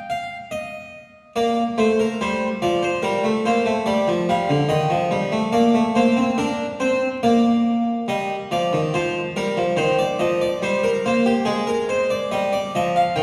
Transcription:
0.10 0.35 F5 medium
0.51 1.33 D#5 medium
1.36 1.62 A#3 medium
1.36 1.62 D5 medium
1.78 2.04 A3 medium
1.78 1.98 C5 medium
1.99 2.19 A#4 medium
2.21 2.47 G3 medium
2.21 2.47 C5 medium
2.62 2.88 F3 medium
2.62 2.82 D5 medium
2.83 3.03 C5 medium
3.02 3.23 G3 medium
3.02 3.29 A#4 medium
3.24 3.44 A3 medium
3.45 3.66 A#3 medium
3.45 3.71 C5 medium
3.66 3.86 A3 medium
3.86 4.07 G3 medium
3.86 4.12 D5 medium
4.08 4.28 F3 medium
4.29 4.49 G3 medium
4.29 4.55 F5 medium
4.49 4.70 D3 medium
4.69 4.90 D#3 medium
4.69 5.51 D#5 medium
4.90 5.11 F3 medium
5.11 5.32 G3 medium
5.32 5.53 A3 medium
5.52 5.74 A#3 medium
5.52 5.79 D5 medium
5.74 5.95 A3 medium
5.95 6.17 A#3 medium
5.95 6.22 C5 medium
6.17 6.38 C4 medium
6.38 6.64 D4 medium
6.38 6.65 A#4 medium
6.80 7.07 C4 medium
6.80 7.07 C5 medium
7.23 8.06 A#3 medium
7.23 8.06 D5 medium
8.08 8.34 G3 medium
8.08 8.35 D#5 medium
8.51 8.71 F3 medium
8.51 8.78 D5 medium
8.73 8.93 D#3 medium
8.94 9.20 F3 medium
8.94 9.20 C5 medium
9.36 9.56 G3 medium
9.36 9.62 A#4 medium
9.57 9.77 F3 medium
9.77 10.03 D#3 medium
9.77 9.98 C5 medium
9.99 10.19 D5 medium
10.19 10.46 F3 medium
10.19 10.40 D#5 medium
10.41 10.62 D5 medium
10.62 10.89 G3 medium
10.62 10.83 C5 medium
10.83 11.04 A#4 medium
11.06 11.32 A#3 soft
11.06 11.26 C5 medium
11.26 11.46 G4 medium
11.45 12.28 G#3 medium
11.45 11.67 G#4 medium
11.67 11.88 A#4 medium
11.89 12.10 C5 medium
12.10 12.31 D5 medium
12.31 12.58 G3 medium
12.31 12.52 D#5 medium
12.53 12.73 D5 medium
12.75 13.01 F3 medium
12.75 12.95 D#5 medium
12.96 13.16 F5 medium
13.16 13.23 D#3 medium
13.16 13.23 G5 medium

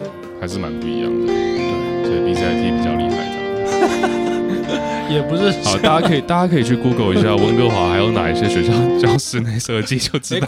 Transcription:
0.05 2.34 F2 medium
0.51 2.03 A#3 soft
0.82 3.13 F3 medium
1.28 1.58 G4 medium
1.56 3.06 C3 medium
1.56 2.35 F4 medium
2.04 3.56 A#3 soft
2.35 2.78 D#2 medium
2.35 3.11 F4 loud
2.78 3.10 F2 medium
3.10 4.63 G2 medium
3.10 3.71 G4 loud
3.56 6.12 A#3 soft
3.72 3.87 G4 loud
3.87 6.16 D3 medium
3.87 4.64 F4 medium
4.63 6.15 D2 medium
4.63 5.39 D4 medium
5.40 6.16 F4 medium
5.84 6.16 G2 medium
6.16 7.67 F2 medium
6.61 8.13 A#3 soft
6.91 8.43 F3 medium
7.38 7.68 G4 loud
7.68 9.16 F2 medium
7.68 8.44 F4 loud
8.14 9.16 A#3 soft
8.44 9.16 F3 medium
8.44 9.05 F4 medium
8.90 9.16 C4 soft
9.06 9.16 G4 medium

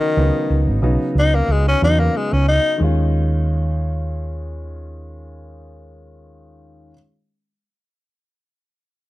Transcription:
0.00 0.80 D#3 medium
0.16 0.30 C#2 medium
0.16 0.78 C#3 medium
0.16 0.78 F#3 medium
0.16 0.78 B3 soft
0.16 0.79 D#4 medium
0.50 0.68 C#2 medium
0.67 0.79 G#1 medium
0.82 0.96 B1 medium
0.82 1.74 C#3 medium
0.82 1.74 F#3 medium
0.82 1.75 B3 medium
0.82 1.75 D#4 medium
1.15 1.41 C#2 medium
1.15 1.36 D#4 medium
1.35 1.53 A#3 medium
1.48 1.74 C#2 medium
1.48 1.66 G#3 medium
1.68 1.82 C#4 medium
1.81 2.07 E2 medium
1.81 2.73 C#3 medium
1.81 2.74 F#3 soft
1.81 2.74 B3 soft
1.81 2.74 D#4 medium
1.81 2.01 D#4 medium
1.99 2.18 A#3 medium
2.17 2.34 G#3 medium
2.33 2.58 C#2 medium
2.33 2.47 C#4 medium
2.48 2.80 D#4 medium
2.78 6.92 D#2 medium
2.78 6.90 D#3 medium
2.78 6.91 G#3 medium
2.82 6.92 C#4 medium
2.82 6.93 F4 medium

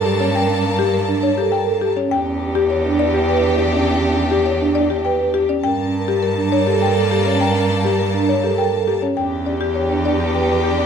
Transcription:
0.00 1.95 G2 medium
0.00 1.93 A#3 medium
0.00 1.93 A5 medium
0.05 0.25 G4 medium
0.12 0.33 A#4 medium
0.20 0.39 C#4 medium
0.20 0.39 C#5 medium
0.35 0.54 G5 medium
0.43 0.64 A#4 medium
0.49 0.69 C#4 medium
0.73 0.95 A#4 medium
0.79 0.98 G4 medium
0.94 1.13 A#4 medium
1.04 1.26 A#4 medium
1.08 1.27 D4 medium
1.23 1.42 C#5 medium
1.35 1.57 G4 medium
1.35 1.57 A4 medium
1.35 1.57 A#4 soft
1.52 1.71 A#4 medium
1.52 1.71 G5 medium
1.66 1.86 A4 medium
1.66 1.87 A#4 soft
1.82 2.01 G4 medium
1.96 2.16 C#4 medium
1.96 2.16 C#5 medium
2.11 5.49 E2 medium
2.11 5.45 D4 medium
2.11 2.33 G4 soft
2.11 5.46 G4 medium
2.11 2.30 G5 medium
2.26 2.45 C#4 medium
2.42 2.63 G4 soft
2.55 2.74 G4 medium
2.70 2.94 G4 medium
2.70 2.89 C#5 medium
2.85 3.04 D4 medium
2.99 3.25 G4 medium
2.99 3.19 D5 medium
3.14 3.33 G4 medium
3.29 3.48 B4 medium
3.29 3.48 G5 medium
3.34 3.56 G4 medium
3.44 3.63 G4 medium
3.58 3.77 G4 medium
3.65 3.86 G4 medium
3.72 3.92 C#4 medium
3.72 3.92 D5 medium
3.87 4.07 G5 medium
3.96 4.17 G4 medium
4.02 4.21 C#4 medium
4.27 4.48 G4 medium
4.31 4.51 G4 medium
4.46 4.65 C#5 medium
4.57 4.79 G4 medium
4.61 4.80 D4 medium
4.75 4.95 D5 medium
4.88 5.10 G4 soft
4.88 5.10 G4 medium
5.05 5.24 B4 medium
5.05 5.24 G5 medium
5.19 5.40 G4 soft
5.19 5.39 G4 medium
5.34 5.54 G4 medium
5.49 5.68 C#4 medium
5.49 5.68 D5 medium
5.64 9.01 G2 medium
5.64 8.98 A#3 medium
5.64 5.86 A#4 soft
5.64 5.83 G5 medium
5.64 8.98 A5 medium
5.79 5.98 C#4 medium
5.95 6.17 A#4 soft
6.08 6.27 G4 medium
6.23 6.42 A#4 medium
6.23 6.47 A#4 medium
6.38 6.57 D4 medium
6.52 6.71 C#5 medium
6.57 6.78 A#4 medium
6.67 6.86 G4 medium
6.67 6.86 A4 medium
6.82 7.01 A#4 medium
6.82 7.01 G5 medium
6.87 7.09 A#4 medium
6.96 7.16 A4 medium
7.11 7.30 G4 medium
7.18 7.39 A#4 medium
7.26 7.45 C#4 medium
7.26 7.45 C#5 medium
7.41 7.60 G5 medium
7.48 7.70 A#4 medium
7.55 7.74 C#4 medium
7.79 8.01 A#4 medium
7.85 8.04 G4 medium
7.99 8.19 A#4 medium
8.10 8.31 A#4 medium
8.14 8.33 D4 medium
8.29 8.48 C#5 medium
8.41 8.63 G4 medium
8.41 8.63 A4 medium
8.41 8.62 A#4 soft
8.58 8.77 A#4 medium
8.58 8.77 G5 medium
8.72 8.92 A4 medium
8.72 8.93 A#4 soft
8.87 9.07 G4 medium
9.02 9.21 C#4 medium
9.02 9.21 C#5 soft
9.17 10.86 E2 medium
9.17 10.86 D4 medium
9.17 9.39 G4 soft
9.17 10.86 G4 medium
9.17 9.36 G5 medium
9.31 9.51 C#4 medium
9.46 9.69 G4 soft
9.46 9.66 D5 medium
9.61 9.80 G4 medium
9.75 10.00 G4 medium
9.75 9.95 C#5 medium
9.90 10.10 D4 medium
10.05 10.31 G4 medium
10.05 10.24 D5 medium
10.20 10.39 G4 soft
10.35 10.54 B4 medium
10.35 10.54 G5 medium
10.39 10.61 G4 medium
10.49 10.68 G4 medium
10.64 10.83 G4 medium
10.71 10.86 G4 medium
10.78 10.86 C#4 medium
10.78 10.86 D5 soft

